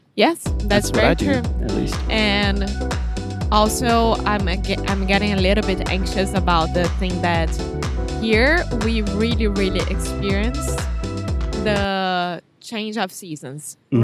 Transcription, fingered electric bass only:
0.46 G1
0.59 G1
1.20 E2
1.44 G1
1.83 G1
2.07 E2
2.18 C2
2.43 C2
2.56 C2
3.17 G2
3.41 D2
3.79 D2
4.04 B2
4.15 C2
4.40 G1
4.53 G1
5.13 E2
5.38 G1
5.76 G1
6.01 E2
6.12 C2
6.36 C2
6.50 C2
7.10 G2
7.34 D2
7.73 D2
7.97 F#2
8.08 D2
8.33 G1
8.47 G1
9.07 E2
9.31 G1
9.69 G1
9.94 E2
10.05 C2
10.30 C2
10.43 C2
11.03 G2
11.28 D2
11.66 D2

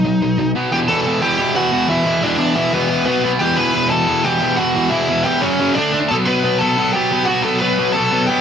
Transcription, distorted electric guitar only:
0.05 B2 F#3
0.22 B2 F#3
0.38 B2 F#3
0.55 B2 F#3 B3
0.71 E2 B2 E3
0.89 E2 B2 E3
1.06 E2 B2 E3
1.22 E2 B2 E3
1.39 E2 B2 E3
1.56 E2 B2 E3
1.72 E2 B2 E3
1.89 E2 B2 E3
2.06 E2 B2 E3
2.23 E2 B2 E3
2.39 E2 B2 E3
2.56 E2 B2 E3
2.74 E2 B2 E3
2.90 E2 B2 E3
3.07 B2 F#3 B3
3.25 B2 F#3 B3
3.41 E2 B2 E3
3.58 E2 B2 E3
3.74 E2 B2 E3
3.92 E2 B2 E3
4.08 E2 B2 E3
4.25 E2 B2 E3
4.42 E2 B2 E3
4.59 E2 B2 E3
4.76 E2 B2 E3
4.92 E2 B2 E3
5.10 E2 B2 E3
5.26 E2 B2 E3
5.42 F#2 C#3 F#3
5.59 F#2 C#3 F#3
5.77 D3 A3 D4
5.93 D3 A3 D4
6.11 B2 F#3 B3
6.27 B2 F#3 B3
6.44 B2 F#3 B3
6.61 B2 F#3 B3
6.78 B2 F#3 B3
6.95 B2 F#3 B3
7.12 B2 F#3 B3
7.28 B2 F#3 B3
7.44 B2 F#3 B3
7.62 B2 F#3 B3
7.79 B2 F#3 B3
7.96 B2 F#3 B3
8.12 B2 F#3 B3
8.29 B2 F#3 B3

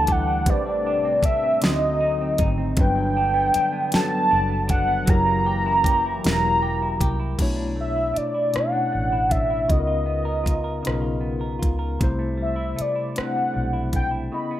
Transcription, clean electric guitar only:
Already playing: E3 A3 D4
0.09 G4
0.27 D4
0.47 A2
0.66 G3
0.87 D4
1.05 C4
1.23 D4
1.43 C4
1.61 D3
1.81 F#3
2.00 D#4
2.21 C4
2.39 D#4
2.58 C4
2.79 G2
2.96 F#3
3.17 D4
3.34 B3
3.55 D4
3.72 B3
3.91 G2
4.10 F#3
4.31 D4
4.49 B3
4.68 D4
4.88 B3
5.06 F#3
5.26 A#3
5.46 G4
5.66 E4
5.84 G4
6.06 E4
6.26 F#3
6.44 A#3
6.62 G4
6.82 E4
7.01 G4
7.20 E4
7.38 B2
7.56 D4
7.76 A3
7.96 E4
8.14 D4
8.34 E4
8.52 B2
8.72 D4
8.92 A3
9.12 E4
9.29 D4
9.50 E4
9.68 C#3
9.87 F4
10.06 B3
10.25 A#4
10.44 F4
10.64 A#4
10.83 C#3
11.02 F4
11.21 B3
11.41 A#4
11.59 F4
11.79 A#4
11.99 C3
12.19 A3
12.37 G3
12.56 E4
12.76 A3
12.95 E4
13.16 C3
13.36 A3
13.54 G3
13.73 E4
13.93 A3
14.11 E4
14.32 C#3
14.51 B3

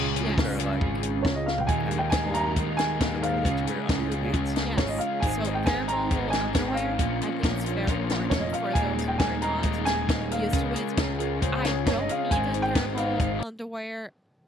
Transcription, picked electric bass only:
Already playing: C#2
0.38 C#2
0.81 G#1
1.25 C#2
1.68 D#2
2.12 D#2
2.57 D#2
3.01 D#2
3.45 C#2
3.89 C#2
4.34 C#2
4.78 G#1
5.23 G#1
5.67 G#1
6.11 G#1
6.55 G#1
6.99 A#1
7.44 A#1
7.88 A#1
8.32 F1
8.75 D#1
9.20 D#1
9.64 D#1
10.08 D#1
10.54 C#2
10.98 C#2
11.42 C#2
11.87 G1
12.31 G#1
12.76 G#1
13.19 G#1

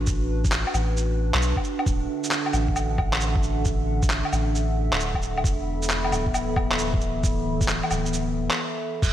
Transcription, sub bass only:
Already playing: A1
0.74 A1
1.34 B1
1.87 D1
2.53 A1
4.33 A1
4.92 D1
5.44 E1
6.12 D1
7.91 D1
9.03 F#1

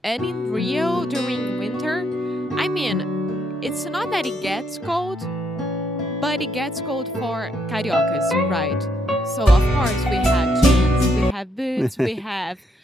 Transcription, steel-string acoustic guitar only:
0.18 B2 F#4
0.56 F#3
0.94 A3
1.15 B3
1.35 D4
1.74 F#4
2.11 D4
2.50 D3 F#4
2.89 F#3
3.28 A3
3.66 D4
4.04 F#4
4.23 A4
4.44 D4
4.82 A2 A4
5.21 E3
5.59 C#4
5.99 E4
6.38 A4
6.77 E4
7.14 A2 A4
7.53 E3
7.93 C#4
8.31 F#2
8.70 G#2
9.09 A2
9.47 B2
9.85 B3
10.25 D4
10.63 B3
11.00 F#3

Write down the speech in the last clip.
And in Rio during winter, I mean, it's not that it gets cold, but it gets cold for cariocas, right? So of course we have jeans, we have boots, we have